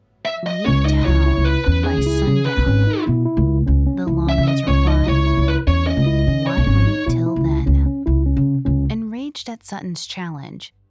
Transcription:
0.25 lead electric guitar E5
0.46 lead electric guitar D#5
0.66 upright bass C#2, tine electric piano C#4, lead electric guitar C#5
0.85 tine electric piano D#4, lead electric guitar D#5
1.05 upright bass C#2, tine electric piano E4, lead electric guitar C#5
1.26 tine electric piano E4
1.37 upright bass C#2
1.45 lead electric guitar B4
1.64 upright bass E2, tine electric piano C#4, lead electric guitar B4
1.84 tine electric piano C#4, lead electric guitar G#4
1.97 upright bass C#2
2.06 tine electric piano E4
2.27 upright bass C#3, tine electric piano C#4
2.46 lead electric guitar B4
2.57 upright bass B1
2.66 upright bass G#1, tine electric piano C#4
2.87 tine electric piano D#4
3.06 upright bass B2, tine electric piano E4
3.25 tine electric piano E4
3.37 upright bass C#2
3.67 upright bass C#2, tine electric piano C#4
3.87 tine electric piano C#4
4.07 upright bass C#2, tine electric piano E4
4.27 tine electric piano C#4, lead electric guitar E5
4.38 upright bass C#3
4.48 lead electric guitar D#5
4.67 upright bass C#2, tine electric piano C#4, lead electric guitar C#5
4.87 tine electric piano D#4, lead electric guitar D#5
5.07 upright bass C#2, tine electric piano E4, lead electric guitar C#5
5.26 tine electric piano E4
5.37 upright bass C#2
5.48 lead electric guitar B4
5.67 upright bass E2, tine electric piano C#4, lead electric guitar C#5
5.87 tine electric piano C#4, lead electric guitar D#5
5.97 upright bass C#2
6.07 tine electric piano E4
6.27 upright bass C#3, tine electric piano C#4
6.47 lead electric guitar C#5
6.57 upright bass B1
6.67 upright bass G#1, tine electric piano C#4
6.87 tine electric piano D#4
7.06 upright bass B2, tine electric piano E4
7.26 tine electric piano E4
7.36 upright bass C#2
7.66 upright bass C#2, tine electric piano C#4
7.86 tine electric piano C#4
8.06 upright bass C#2, tine electric piano E4
8.26 tine electric piano C#4
8.37 upright bass C#3
8.65 upright bass C#2, tine electric piano C#4

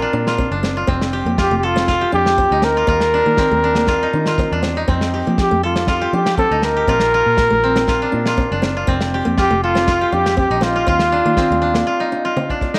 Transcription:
Already playing: koto C4 F4 G4, trumpet A#4
0.02 koto D4
0.13 fingered electric bass A#2, steel-string acoustic guitar D4
0.27 koto F4, snare
0.38 steel-string acoustic guitar C4, kick
0.51 fingered electric bass F#1, koto D4
0.63 steel-string acoustic guitar C4, snare
0.77 koto F4
0.87 fingered electric bass F1, steel-string acoustic guitar C4, koto C4, kick
1.01 snare
1.13 koto G4
1.25 fingered electric bass F2, steel-string acoustic guitar A#3
1.38 koto F4, trumpet G4, kick, snare
1.50 fingered electric bass F1, steel-string acoustic guitar A3
1.57 trumpet G4
1.63 trumpet F4, koto A4
1.76 steel-string acoustic guitar C4, snare
1.88 koto F4, kick, snare
2.01 koto G4
2.12 fingered electric bass F2, steel-string acoustic guitar D4, trumpet G4
2.26 koto G4, snare
2.38 steel-string acoustic guitar C4, kick
2.51 fingered electric bass D2, koto D#4
2.62 steel-string acoustic guitar C4, trumpet A#4, snare
2.77 koto F4
2.87 fingered electric bass D#2, koto F4, muted steel-string acoustic guitar stroke, kick
3.00 snare
3.14 koto D4
3.26 fingered electric bass D#3, steel-string acoustic guitar A#3
3.37 koto C4, kick, snare
3.51 fingered electric bass D#2, steel-string acoustic guitar A3
3.64 koto D4
3.75 steel-string acoustic guitar A#3, snare
3.87 koto F4, kick, snare
4.03 koto D#4
4.13 fingered electric bass D#3, steel-string acoustic guitar D4
4.26 koto F4, snare
4.38 steel-string acoustic guitar C4, kick, snare
4.51 fingered electric bass E2, koto D4
4.63 steel-string acoustic guitar C4, snare
4.77 koto D#4
4.88 fingered electric bass F2, steel-string acoustic guitar C4, koto C4, kick
5.01 snare
5.14 koto G4
5.27 fingered electric bass F3, steel-string acoustic guitar A#3
5.38 trumpet G4, kick, snare
5.51 fingered electric bass F2, steel-string acoustic guitar A3
5.63 trumpet F4, koto A4
5.76 steel-string acoustic guitar C4, snare
5.87 koto F4, trumpet F4, kick, snare
6.01 koto G4
6.13 fingered electric bass F3, steel-string acoustic guitar D4, trumpet G4
6.26 koto G4, snare
6.38 steel-string acoustic guitar C4, trumpet A4, kick
6.51 fingered electric bass D2, koto D#4
6.62 trumpet A#4, snare
6.77 koto G4
6.88 fingered electric bass A#1, steel-string acoustic guitar C4, koto F4, kick
7.00 snare
7.14 koto F4
7.26 fingered electric bass A#2
7.37 kick, snare
7.50 fingered electric bass A#1, steel-string acoustic guitar A3
7.64 koto C4
7.76 steel-string acoustic guitar C4, snare
7.88 koto F4, kick, snare
8.02 koto D4
8.12 fingered electric bass A#2, steel-string acoustic guitar D4
8.26 koto F4, snare
8.37 steel-string acoustic guitar C4, kick
8.51 fingered electric bass F#1, koto D4
8.62 steel-string acoustic guitar C4, snare
8.77 koto F4
8.87 fingered electric bass F1, steel-string acoustic guitar C4, koto C4, kick
9.01 snare
9.14 koto G4
9.25 fingered electric bass F2, steel-string acoustic guitar A#3
9.37 koto F4, trumpet G4, kick, snare
9.50 fingered electric bass F1, steel-string acoustic guitar A3
9.63 trumpet F4, koto A4
9.75 steel-string acoustic guitar C4, snare
9.87 koto F4, kick, snare
10.01 koto G4
10.12 fingered electric bass F2, steel-string acoustic guitar D4, trumpet G4
10.26 koto G4, snare
10.37 steel-string acoustic guitar C4, trumpet G4, kick
10.50 fingered electric bass A#1, koto D#4
10.61 steel-string acoustic guitar C4, trumpet F4, snare
10.76 koto F4
10.87 fingered electric bass D#2, steel-string acoustic guitar C4, koto F4, kick
10.99 snare
11.12 koto D4
11.25 fingered electric bass D#3, steel-string acoustic guitar A#3
11.37 koto C4, kick, snare
11.50 fingered electric bass D#2, steel-string acoustic guitar A3
11.62 koto D4
11.74 steel-string acoustic guitar A#3, snare
11.87 koto F4
12.00 koto D#4
12.12 steel-string acoustic guitar D4
12.25 koto F4
12.36 steel-string acoustic guitar C4, high tom
12.50 koto D4, kick
12.61 muted steel-string acoustic guitar stroke, kick
12.74 koto D#4, snare

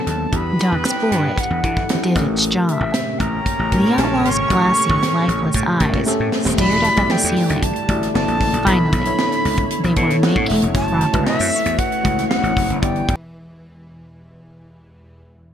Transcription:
Already playing: string machine D3 A3 B3 A4, tine electric piano F#3 B3 D4 A4
0.07 slap bass D#2, flute A5, snare, closed hi-hat
0.31 slap bass E2, string machine E3 G3 D4, tine electric piano G3 D4 E4 G4, horn section B3 G4 B4, kick, closed hi-hat
0.36 flute B5
0.59 snare, closed hi-hat
0.72 slap bass E2
0.85 flute G5, snare, closed hi-hat
0.99 snare
1.11 slap bass G2, closed hi-hat
1.38 flute F#5, kick, closed hi-hat
1.50 slap bass E2
1.63 slap bass E3, tine electric piano F#3 D4 E4 A4, kick, closed hi-hat
1.77 kick, snare
1.89 tine electric piano F#3 D4 E4 G4, snare, closed hi-hat
2.15 slap bass A1, string machine A#2 C#3 A3 G4, tine electric piano A3 C#4 G4 A#4, kick, snare, closed hi-hat
2.42 closed hi-hat
2.69 flute E5, closed hi-hat
2.80 slap bass A1
2.94 snare, closed hi-hat
3.19 slap bass A1, horn section C#4 G4 A#4 C#5, flute A#5, kick, closed hi-hat
3.46 kick, closed hi-hat
3.59 slap bass A1
3.71 slap bass A2, tine electric piano A3 C#4 G4 A#4, kick, closed hi-hat
3.85 snare
3.97 slap bass A#1, tine electric piano A3 C#4 G4 C#5, flute A5, snare, closed hi-hat
4.24 slap bass G#1, flute C#6, snare, closed hi-hat
4.50 slap bass A1, tine electric piano A3 C#4 G4 A4, kick, closed hi-hat
4.77 snare, closed hi-hat
4.90 slap bass A1, kick
5.03 snare, closed hi-hat
5.28 slap bass A1, closed hi-hat
5.54 slap bass A2, kick, closed hi-hat
5.80 slap bass A2, tine electric piano A3 C#4 G4 A#4, kick, closed hi-hat
5.93 slap bass A#2, kick, snare
6.06 tine electric piano A3 C#4 G4 A4, snare
6.20 slap bass A2
6.32 snare
6.45 slap bass D#1, snare
6.57 slap bass E1, string machine D3 G3 A3 E4, tine electric piano A3 E4 F#4 G4 D5, flute B5, kick, crash
6.71 closed hi-hat
6.84 snare, closed hi-hat
6.96 slap bass B1, tine electric piano A3 E4 G4 A4 D5, kick, closed hi-hat
7.10 flute G5, muted slap bass stroke, snare
7.24 slap bass E2, snare
7.36 open hi-hat
7.49 slap bass D2, closed hi-hat
7.62 flute A5, kick, closed hi-hat
7.76 closed hi-hat
7.88 slap bass A1, tine electric piano A3 E4 F#4 G4 D5, kick, closed hi-hat
8.02 snare, closed hi-hat
8.14 slap bass F#1, tine electric piano A#3 E4 F#4 A4 D5, string machine E4, flute A5, snare
8.28 slap bass A#1, closed hi-hat
8.41 slap bass A1, kick, snare, open hi-hat
8.53 slap bass A#1, closed hi-hat
8.66 slap bass B1, string machine A3 C#5, tine electric piano B3 D4 E4 A4 C#5, flute B5, kick, closed hi-hat
8.93 slap bass B1, kick, snare, closed hi-hat
9.05 tine electric piano B3 D4 E4 A4 C#5, closed hi-hat
9.19 snare
9.32 snare, closed hi-hat
9.45 slap bass C#2, open hi-hat
9.58 kick, closed hi-hat
9.70 closed hi-hat
9.84 slap bass B1, closed hi-hat
9.96 slap bass B2, tine electric piano B3 D4 E4 A4 C#5 A5, kick, closed hi-hat
10.10 snare, closed hi-hat
10.23 tine electric piano F#5, snare
10.36 slap bass A2, kick
10.48 slap bass E1, tine electric piano E5, snare, open hi-hat
10.62 slap bass F1, closed hi-hat
10.74 slap bass F#1, string machine E3 A3 F#4, tine electric piano A3 C#4 E4 F#4 C#5, flute A5, kick, closed hi-hat
10.88 closed hi-hat
11.01 snare, closed hi-hat
11.12 slap bass C#2, tine electric piano A3 C#4 E4 F#4 B4, kick, closed hi-hat
11.26 flute E5, muted slap bass stroke, snare
11.40 slap bass F#2, snare, closed hi-hat
11.52 open hi-hat
11.65 slap bass E2, closed hi-hat
11.78 flute F#5, kick, closed hi-hat
11.92 closed hi-hat
12.03 slap bass C#2, tine electric piano A3 C#4 E4 F#4 C#5, kick, closed hi-hat
12.18 snare, closed hi-hat
12.28 flute F#5, snare
12.43 slap bass A1, closed hi-hat
12.57 slap bass F1, kick, snare, open hi-hat
12.70 slap bass F#1, closed hi-hat
12.82 slap bass G1, tine electric piano B3 D4 E4 G4 D5, string machine B3 D4 G5, flute G5, kick, closed hi-hat
12.96 closed hi-hat
13.08 slap bass G1, kick, closed hi-hat

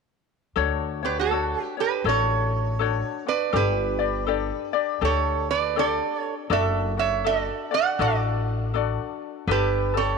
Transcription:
0.56 upright bass D2, ukulele D4 F#4 A4 C#5
1.03 ukulele D4 F#4 C#5, resonator guitar played with a steel bar G4 B4
1.19 resonator guitar played with a steel bar F#4 A4
1.31 ukulele D4 F#4 A4 C#5
1.63 resonator guitar played with a steel bar G4
1.77 ukulele D4 C#5, resonator guitar played with a steel bar G4 B4
2.04 upright bass A1, ukulele D4 F#4 A4 C#5
2.09 resonator guitar played with a steel bar A4 C#5
2.79 ukulele D4 F#4 A4 C#5
3.26 ukulele D4 F#4, resonator guitar played with a steel bar B4 D5
3.53 upright bass G1, ukulele D4 G4 A4 D5, resonator guitar played with a steel bar G4 B4
3.99 ukulele D4 G4 D5
4.27 ukulele D4 G4 A4 D5
4.73 ukulele D4 G4 D5
5.01 upright bass D2, ukulele D4 G4 A4, resonator guitar played with a steel bar A4 C#5
5.51 resonator guitar played with a steel bar B4 D5
5.76 ukulele D4 G4 A4 D5, resonator guitar played with a steel bar A4 D5
6.19 resonator guitar played with a steel bar C#5
6.50 upright bass F#1, ukulele D4 F#4 A4 D5, resonator guitar played with a steel bar A4 E5
6.97 ukulele D4 F#4, resonator guitar played with a steel bar C#5 E5
7.24 ukulele D4 F#4 A4 D5, resonator guitar played with a steel bar A4 D#5
7.45 resonator guitar played with a steel bar D5
7.71 ukulele D4 F#4 D5, resonator guitar played with a steel bar D5 F#5
7.99 upright bass A1, ukulele D4 F#4 A4 D5, resonator guitar played with a steel bar A4 D5
8.74 ukulele D4 F#4 A4 D5
9.47 upright bass G1, ukulele D4 G4 A4 B4, resonator guitar played with a steel bar G4 B4
9.94 ukulele D4 G4 A4, resonator guitar played with a steel bar C#5
9.98 resonator guitar played with a steel bar A4

